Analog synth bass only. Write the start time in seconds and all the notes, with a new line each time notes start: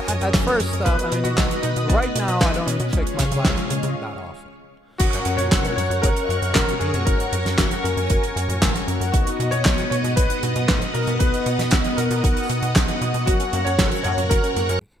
0.08 F#2
0.21 F#2
0.34 F#1
0.60 F#2
0.73 F#2
0.86 B1
1.12 B2
1.25 B2
1.38 B1
1.64 B2
1.77 B2
1.90 B1
2.15 B2
2.28 B2
2.41 B1
2.67 B2
2.80 B2
2.93 C#2
3.19 C#3
3.32 C#3
3.45 C#2
3.71 C#3
3.83 C#3
5.00 F#1
5.26 F#2
5.38 F#2
5.52 F#1
5.77 F#2
5.90 F#2
6.03 F#1
6.29 F#2
6.42 F#2
6.55 F#1
6.81 F#2
6.94 F#2
7.07 F#1
7.32 F#2
7.45 F#2
7.59 F#1
7.84 F#2
7.97 F#2
8.10 F#1
8.36 F#2
8.49 F#2
8.62 F#1
8.88 F#2
9.01 F#2
9.14 B1
9.40 B2
9.53 B2
9.65 B1
9.91 B2
10.04 B2
10.17 B1
10.43 B2
10.56 B2
10.69 B1
10.95 B2
11.07 B2
11.21 B1
11.46 B2
11.59 B2
11.72 B1
11.98 B2
12.11 B2
12.24 B1
12.50 B2
12.62 B2
12.76 B1
13.01 B2
13.14 B2
13.27 F#1
13.53 F#2
13.66 F#2
13.79 F#1
14.05 F#2
14.18 F#2
14.31 F#1
14.56 F#2
14.69 F#2